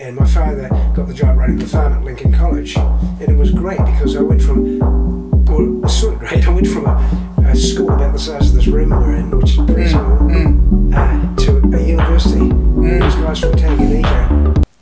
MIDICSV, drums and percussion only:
0, 0, Header, 1, 2, 480
1, 0, Start_track
1, 0, Key_signature, 1, "minor"
1, 0, Tempo, 512821
1, 188, Time_signature, 4, 2, 24, 8
1, 13697, End_track
2, 0, Start_track
2, 0, Title_t, "Drums"
2, 188, Note_on_c, 9, 36, 113
2, 281, Note_off_c, 9, 36, 0
2, 668, Note_on_c, 9, 36, 98
2, 670, Note_on_c, 9, 39, 121
2, 761, Note_off_c, 9, 36, 0
2, 764, Note_off_c, 9, 39, 0
2, 909, Note_on_c, 9, 64, 77
2, 1003, Note_off_c, 9, 64, 0
2, 1148, Note_on_c, 9, 36, 119
2, 1241, Note_off_c, 9, 36, 0
2, 1293, Note_on_c, 9, 39, 36
2, 1380, Note_on_c, 9, 63, 80
2, 1386, Note_off_c, 9, 39, 0
2, 1392, Note_on_c, 9, 64, 72
2, 1474, Note_off_c, 9, 63, 0
2, 1485, Note_off_c, 9, 64, 0
2, 1627, Note_on_c, 9, 36, 98
2, 1630, Note_on_c, 9, 39, 116
2, 1721, Note_off_c, 9, 36, 0
2, 1724, Note_off_c, 9, 39, 0
2, 2107, Note_on_c, 9, 36, 117
2, 2201, Note_off_c, 9, 36, 0
2, 2587, Note_on_c, 9, 36, 103
2, 2590, Note_on_c, 9, 39, 118
2, 2681, Note_off_c, 9, 36, 0
2, 2684, Note_off_c, 9, 39, 0
2, 2828, Note_on_c, 9, 64, 73
2, 2921, Note_off_c, 9, 64, 0
2, 3067, Note_on_c, 9, 36, 119
2, 3161, Note_off_c, 9, 36, 0
2, 3305, Note_on_c, 9, 64, 83
2, 3316, Note_on_c, 9, 63, 88
2, 3398, Note_off_c, 9, 64, 0
2, 3409, Note_off_c, 9, 63, 0
2, 3547, Note_on_c, 9, 36, 104
2, 3550, Note_on_c, 9, 39, 117
2, 3641, Note_off_c, 9, 36, 0
2, 3644, Note_off_c, 9, 39, 0
2, 4027, Note_on_c, 9, 36, 118
2, 4121, Note_off_c, 9, 36, 0
2, 4507, Note_on_c, 9, 36, 106
2, 4510, Note_on_c, 9, 39, 118
2, 4601, Note_off_c, 9, 36, 0
2, 4604, Note_off_c, 9, 39, 0
2, 4744, Note_on_c, 9, 64, 74
2, 4837, Note_off_c, 9, 64, 0
2, 4987, Note_on_c, 9, 36, 122
2, 5081, Note_off_c, 9, 36, 0
2, 5132, Note_on_c, 9, 39, 37
2, 5226, Note_off_c, 9, 39, 0
2, 5230, Note_on_c, 9, 64, 78
2, 5231, Note_on_c, 9, 63, 85
2, 5323, Note_off_c, 9, 64, 0
2, 5324, Note_off_c, 9, 63, 0
2, 5467, Note_on_c, 9, 36, 109
2, 5470, Note_on_c, 9, 39, 117
2, 5561, Note_off_c, 9, 36, 0
2, 5563, Note_off_c, 9, 39, 0
2, 5947, Note_on_c, 9, 36, 117
2, 6041, Note_off_c, 9, 36, 0
2, 6194, Note_on_c, 9, 64, 72
2, 6287, Note_off_c, 9, 64, 0
2, 6427, Note_on_c, 9, 36, 109
2, 6430, Note_on_c, 9, 39, 115
2, 6521, Note_off_c, 9, 36, 0
2, 6524, Note_off_c, 9, 39, 0
2, 6666, Note_on_c, 9, 64, 76
2, 6760, Note_off_c, 9, 64, 0
2, 6907, Note_on_c, 9, 36, 126
2, 7001, Note_off_c, 9, 36, 0
2, 7144, Note_on_c, 9, 63, 77
2, 7149, Note_on_c, 9, 64, 78
2, 7238, Note_off_c, 9, 63, 0
2, 7243, Note_off_c, 9, 64, 0
2, 7388, Note_on_c, 9, 36, 102
2, 7390, Note_on_c, 9, 39, 107
2, 7481, Note_off_c, 9, 36, 0
2, 7484, Note_off_c, 9, 39, 0
2, 7868, Note_on_c, 9, 36, 116
2, 7961, Note_off_c, 9, 36, 0
2, 8348, Note_on_c, 9, 36, 101
2, 8351, Note_on_c, 9, 39, 108
2, 8442, Note_off_c, 9, 36, 0
2, 8445, Note_off_c, 9, 39, 0
2, 8588, Note_on_c, 9, 64, 76
2, 8682, Note_off_c, 9, 64, 0
2, 8828, Note_on_c, 9, 36, 119
2, 8922, Note_off_c, 9, 36, 0
2, 8973, Note_on_c, 9, 39, 34
2, 9065, Note_on_c, 9, 63, 89
2, 9066, Note_off_c, 9, 39, 0
2, 9070, Note_on_c, 9, 64, 74
2, 9158, Note_off_c, 9, 63, 0
2, 9164, Note_off_c, 9, 64, 0
2, 9308, Note_on_c, 9, 36, 102
2, 9311, Note_on_c, 9, 39, 109
2, 9402, Note_off_c, 9, 36, 0
2, 9404, Note_off_c, 9, 39, 0
2, 9788, Note_on_c, 9, 36, 112
2, 9882, Note_off_c, 9, 36, 0
2, 10268, Note_on_c, 9, 36, 97
2, 10271, Note_on_c, 9, 39, 115
2, 10362, Note_off_c, 9, 36, 0
2, 10364, Note_off_c, 9, 39, 0
2, 10512, Note_on_c, 9, 64, 72
2, 10605, Note_off_c, 9, 64, 0
2, 10748, Note_on_c, 9, 36, 115
2, 10842, Note_off_c, 9, 36, 0
2, 10983, Note_on_c, 9, 63, 76
2, 10986, Note_on_c, 9, 64, 75
2, 11076, Note_off_c, 9, 63, 0
2, 11080, Note_off_c, 9, 64, 0
2, 11228, Note_on_c, 9, 36, 101
2, 11231, Note_on_c, 9, 39, 108
2, 11321, Note_off_c, 9, 36, 0
2, 11324, Note_off_c, 9, 39, 0
2, 11708, Note_on_c, 9, 36, 109
2, 11801, Note_off_c, 9, 36, 0
2, 12188, Note_on_c, 9, 36, 97
2, 12191, Note_on_c, 9, 39, 112
2, 12281, Note_off_c, 9, 36, 0
2, 12285, Note_off_c, 9, 39, 0
2, 12429, Note_on_c, 9, 64, 76
2, 12522, Note_off_c, 9, 64, 0
2, 12668, Note_on_c, 9, 36, 115
2, 12761, Note_off_c, 9, 36, 0
2, 12813, Note_on_c, 9, 39, 34
2, 12907, Note_off_c, 9, 39, 0
2, 12909, Note_on_c, 9, 64, 74
2, 12916, Note_on_c, 9, 63, 80
2, 13002, Note_off_c, 9, 64, 0
2, 13010, Note_off_c, 9, 63, 0
2, 13148, Note_on_c, 9, 36, 99
2, 13151, Note_on_c, 9, 39, 109
2, 13241, Note_off_c, 9, 36, 0
2, 13244, Note_off_c, 9, 39, 0
2, 13628, Note_on_c, 9, 36, 113
2, 13697, Note_off_c, 9, 36, 0
2, 13697, End_track
0, 0, End_of_file